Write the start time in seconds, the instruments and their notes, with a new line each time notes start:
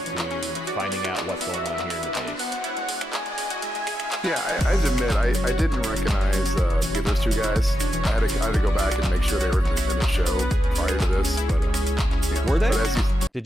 Already playing: sub bass E1, ambient pad E3 E4 F#4 G#4 B4, analog synth lead C#5, riser
0.06 synth pluck E3, closed hi-hat
0.18 synth pluck E3, clap, closed hi-hat
0.31 synth pluck C#4, closed hi-hat
0.43 synth pluck E3, open hi-hat
0.55 synth pluck E3, closed hi-hat
0.67 sub bass B1, ambient pad B3 D4, synth pluck F#4, analog synth lead D5, closed hi-hat
0.80 synth pluck B3, closed hi-hat
0.92 synth pluck B3, open hi-hat
1.04 synth pluck F#4, finger snap, closed hi-hat
1.16 synth pluck B3, clap, closed hi-hat
1.29 synth pluck B3, closed hi-hat
1.41 synth pluck B3, analog synth lead E5, open hi-hat
1.54 synth pluck F#4, closed hi-hat
1.66 synth pluck B3, closed hi-hat
1.78 synth pluck B3, clap, closed hi-hat
1.90 synth pluck E4, finger snap, open hi-hat
2.03 synth pluck B3, closed hi-hat
2.15 synth pluck B3, clap, closed hi-hat
2.27 synth pluck D4, closed hi-hat
2.39 synth pluck B3, analog synth lead F#5, open hi-hat
2.52 synth pluck B3, closed hi-hat
2.64 sub bass C#2, ambient pad G#3 C#4 E4, synth pluck E4, closed hi-hat
2.77 synth pluck G#3, closed hi-hat
2.89 synth pluck G#3, open hi-hat
3.01 synth pluck E4, finger snap, closed hi-hat
3.13 synth pluck G#3, analog synth lead G#5, clap, closed hi-hat
3.26 synth pluck G#3, closed hi-hat
3.38 synth pluck G#3, open hi-hat
3.50 synth pluck F#4, closed hi-hat
3.62 synth pluck G#3, closed hi-hat
3.75 synth pluck G#3, closed hi-hat
3.87 synth pluck G#4, finger snap, open hi-hat
4.00 synth pluck G#3, finger snap, closed hi-hat
4.12 synth pluck G#3, clap, closed hi-hat
4.24 synth pluck B4, clap, closed hi-hat
4.36 synth pluck G#3, open hi-hat
4.49 synth pluck G#3, closed hi-hat
4.61 sub bass F#1, ambient pad A3 C#4 F#4, synth pluck F#4, analog synth lead C#5, kick, closed hi-hat, crash, shaker
4.73 synth pluck F#3, closed hi-hat
4.85 synth pluck F#3, open hi-hat, shaker
4.97 synth pluck F#4, finger snap, closed hi-hat, shaker
5.10 synth pluck F#3, kick, clap, closed hi-hat, shaker
5.23 synth pluck F#3, closed hi-hat
5.34 synth pluck F#3, analog synth lead C#5, open hi-hat, shaker
5.47 synth pluck F#4, closed hi-hat, shaker
5.59 synth pluck F#3, kick, closed hi-hat, shaker
5.72 synth pluck F#3, clap, closed hi-hat
5.84 synth pluck E4, finger snap, open hi-hat, shaker
5.96 synth pluck F#3, closed hi-hat, shaker
6.08 synth pluck F#3, kick, clap, closed hi-hat, shaker
6.21 synth pluck C#4, closed hi-hat
6.33 synth pluck F#3, analog synth lead C#5, open hi-hat, shaker
6.46 synth pluck F#3, closed hi-hat, shaker
6.58 sub bass E1, ambient pad E3 E4 F#4 G#4 B4, synth pluck E4, kick, closed hi-hat, shaker
6.70 synth pluck E3, closed hi-hat
6.82 synth pluck E3, open hi-hat, shaker
6.95 synth pluck E4, finger snap, closed hi-hat, shaker
7.07 synth pluck E3, analog synth lead C#5, kick, clap, closed hi-hat, shaker
7.19 synth pluck E3, closed hi-hat
7.31 synth pluck E3, open hi-hat, shaker
7.43 synth pluck E4, closed hi-hat, shaker
7.56 synth pluck E3, kick, closed hi-hat, shaker
7.68 synth pluck E3, closed hi-hat
7.80 synth pluck D4, finger snap, open hi-hat, shaker
7.93 synth pluck E3, closed hi-hat, shaker
8.05 kick, clap, closed hi-hat, shaker
8.18 synth pluck C#4, closed hi-hat
8.29 synth pluck E3, open hi-hat, shaker
8.42 synth pluck E3, closed hi-hat, shaker
8.54 sub bass B1, ambient pad B3 D4, synth pluck F#4, analog synth lead D5, kick, closed hi-hat, shaker
8.67 synth pluck B3, closed hi-hat
8.79 synth pluck B3, open hi-hat, shaker
8.91 synth pluck F#4, finger snap, closed hi-hat, shaker
9.03 synth pluck B3, kick, clap, closed hi-hat, shaker
9.16 synth pluck B3, closed hi-hat
9.28 synth pluck B3, analog synth lead C#5, open hi-hat, shaker
9.40 synth pluck F#4, closed hi-hat, shaker
9.53 synth pluck B3, kick, closed hi-hat, shaker
9.65 synth pluck B3, clap, closed hi-hat
9.77 synth pluck E4, finger snap, open hi-hat, shaker
9.90 synth pluck B3, closed hi-hat, shaker
10.02 synth pluck B3, kick, clap, closed hi-hat, shaker
10.14 synth pluck D4, closed hi-hat
10.26 synth pluck B3, analog synth lead B4, open hi-hat, shaker
10.39 synth pluck B3, closed hi-hat, shaker
10.51 sub bass C#2, ambient pad G#3 C#4 E4, synth pluck G#4, kick, closed hi-hat, shaker
10.64 synth pluck C#4, closed hi-hat
10.76 synth pluck C#4, open hi-hat, shaker
10.88 synth pluck G#4, finger snap, closed hi-hat, shaker
11.00 synth pluck C#4, analog synth lead G#4, kick, clap, closed hi-hat, shaker
11.13 synth pluck C#4, closed hi-hat
11.25 synth pluck C#4, open hi-hat, shaker
11.37 synth pluck E4, closed hi-hat, shaker
11.49 synth pluck C#4, kick, closed hi-hat, shaker
11.62 synth pluck C#4, closed hi-hat
11.74 synth pluck C#4, finger snap, open hi-hat, shaker
11.86 synth pluck C#4, closed hi-hat, shaker
11.98 synth pluck C#4, kick, clap, closed hi-hat, shaker
12.11 synth pluck C#4, clap, closed hi-hat
12.23 synth pluck C#4, open hi-hat, shaker
12.35 synth pluck C#4, closed hi-hat, shaker
12.48 sub bass F#1, ambient pad A3 F#4, synth pluck F#4, analog synth lead C#5, kick, closed hi-hat, shaker
12.60 synth pluck F#3, closed hi-hat
12.72 synth pluck F#3, open hi-hat, shaker
12.85 synth pluck F#4, finger snap, closed hi-hat, shaker
12.97 synth pluck F#3, kick, clap, closed hi-hat, shaker
13.09 synth pluck F#3, closed hi-hat
13.21 synth pluck F#3, analog synth lead C#5, open hi-hat, shaker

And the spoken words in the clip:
to finding out what's going on here in the base. Yeah, I, I admit, I, I didn't recognize uh, either those two guys. I had to I had to go back and make sure they were in the in the show prior to this, but um, you know, Were they? You, Did